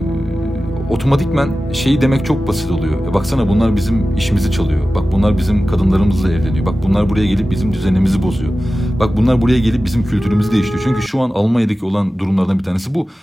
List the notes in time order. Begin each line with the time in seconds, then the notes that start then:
Already playing: A1 E2 A2 B2 E3
10.15 A1 E2 A2 E4 G#4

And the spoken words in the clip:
otomatikmen şeyi demek çok basit oluyor. E, baksana bunlar bizim işimizi çalıyor. Bak bunlar bizim kadınlarımızla evleniyor. Bak bunlar buraya gelip bizim düzenimizi bozuyor. Bak bunlar buraya gelip bizim kültürümüzü değiştiriyor. Çünkü şu an Almanya'daki olan durumlardan bir tanesi bu.